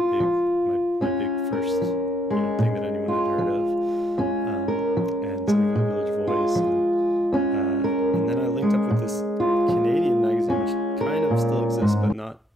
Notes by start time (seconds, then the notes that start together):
Already playing: A#2 F4
0.20 F3
1.01 F2 C#4
1.52 A#4
1.81 F3
2.30 G#3
2.59 A#2
3.08 F4
3.38 F3
4.18 F2 C#4
4.68 A#4
4.97 F3
5.48 G#3
5.75 A#2
6.27 F4
6.55 F3
7.33 F2 C#4
7.84 A#4
8.14 F3
8.62 G#3
8.91 A#2
9.40 F4
9.68 F3
10.48 F2 C#4
11.01 A#4
11.30 A#2
11.82 G#2